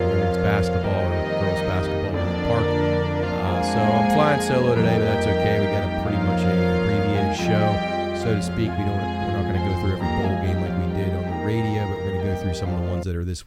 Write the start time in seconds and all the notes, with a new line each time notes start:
Already playing: F2 C3 F3 A#3 F4 A#4 C#5 F5
0.39 A#4
0.83 D#3 G3 A#3 D#4 G4 A#4 C5 D#5
1.26 A#4 G5
1.69 G4 A#4
2.13 F2 D3 F3 A#3 D4 A#4 D5
2.58 F4
3.02 A#4
3.22 F3 F4 D5 F5
3.44 G#3 F4 G#4 A#4 C5 F5 G#5
3.89 A#5
4.32 F5
4.75 F2 F3 G3 D#4 G4 A#4 D#5 G5
5.19 D#4
5.63 A#4
6.06 F3 D#4 F4 A#4 C#5 D#5 F5
6.51 A#5
6.94 D#5
7.16 G#3 G#4 F5 G#5
7.36 F2 F3 G3 G#3 F4 G4 D#5 G5
7.59 C4 G#4
7.81 G#3 F4
8.04 C4 G#4
8.24 F3 G#3 F4 C#5 F5 C6
8.47 C4 G#4
8.68 G#3 F4 G#4 F5 G#5
8.91 C4 G#4
9.13 G#3 F4 C5
9.35 C4 G#4
9.56 G#3 C4 F4 C5 F5 G#5 C6
9.80 C4 G#4
10.00 F2 F3 A#3 D#4 G4 A#4 G5 A#5
10.22 G3 G#3 G4 G#4 F5 G#5
10.44 G3 A#3 D#4 G4 D#5 G5
10.66 F3 G3 F4 G4 C#5 F5
10.88 G3 A#3 D#4 G4 A#4 D#5 G5
11.10 G3 G4
11.31 A#3 D#4 G4 A#4 D#5 G5 A#5
11.55 G3 G4
11.75 A#3 D#4 G5
11.97 G3 G4
12.20 G3 A#3 D#4 G4 D#5 G5
12.41 G3 G4
12.63 F2 F3 D4 F4 C5 D5 F5
12.85 A#3 F4